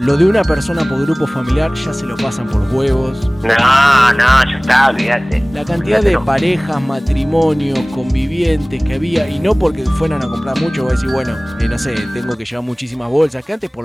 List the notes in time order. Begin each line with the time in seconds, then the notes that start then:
Already playing: F6
0.09 D#2 D#3 G3 A#3 D4 G6, closed hi-hat
0.43 D2 G3 A#3 D4 G6, kick, closed hi-hat
0.78 G3 A#3 D4 F6, snare, closed hi-hat
1.12 A#3 D4 D#6, closed hi-hat
1.16 G3
1.47 A#1 A#2 F3 G#3 D4 D6, kick, closed hi-hat
1.83 F3 G#3 D4, closed hi-hat
2.18 A#2 F3 G#3 D4, snare, closed hi-hat
2.52 G#1 F3 G#3 D4, kick, closed hi-hat
2.87 A#1 A#2 F3 G#3 D4, kick, closed hi-hat
3.22 G#1 F3 G#3 D4, kick, closed hi-hat
3.57 G1 A#2 F3 G#3 D4, snare, closed hi-hat
3.92 D2 F3 G#3 D4, closed hi-hat
4.27 D#2 D#3 G3 A#3 D4, kick, closed hi-hat
4.62 G3 A#3 D4, closed hi-hat
4.96 D#3 G3 A#3 D4, snare, closed hi-hat
5.31 D2 G3 A#3 D4, kick, closed hi-hat
5.66 C2 D#3 G3 A#3 D4, closed hi-hat
6.01 A#1 G3 A#3 D4, kick, closed hi-hat
6.37 D#3 G3 A#3 D4, snare, closed hi-hat
6.72 G3 A#3 D4, closed hi-hat
7.06 G#1 G#2 G3 C4 D#4, kick, closed hi-hat
7.41 G3 C4 D#4, closed hi-hat
7.60 snare
7.75 G#2 G3 C4 D#4, snare, closed hi-hat
8.10 G1 G3 C4 D#4, kick, closed hi-hat
8.45 G#1 G#2 G3 C4 D#4, kick, closed hi-hat
8.80 G1 G3 C4 D#4, kick, closed hi-hat
9.14 F1 G#2 G3 C4 D#4, snare, closed hi-hat
9.49 D2 G3 C4 D#4, kick, closed hi-hat
9.85 D#2 D#3 G3 A#3 D4 D6, kick, closed hi-hat
10.20 G3 A#3 D4 D#6, closed hi-hat
10.53 D#3 G3 A#3 D4, snare, closed hi-hat
10.58 G6
10.88 F2 G3 A#3 D4 F6, kick, closed hi-hat
11.09 G#6
11.23 D#2 D#3 G3 A#3 D4, closed hi-hat
11.59 D2 G3 A#3 D4 G6, kick, closed hi-hat
11.94 G3 A#3 D4 G6, snare, closed hi-hat
12.29 A#3 D4 D#6, closed hi-hat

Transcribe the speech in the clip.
Lo de una persona por grupo familiar ya se lo pasan por los huevos. No, no, ya está, olvídate. La cantidad de parejas, matrimonios, convivientes que había, y no porque fueran a comprar mucho, voy a decir, bueno, eh, no sé, tengo que llevar muchísimas bolsas, que antes por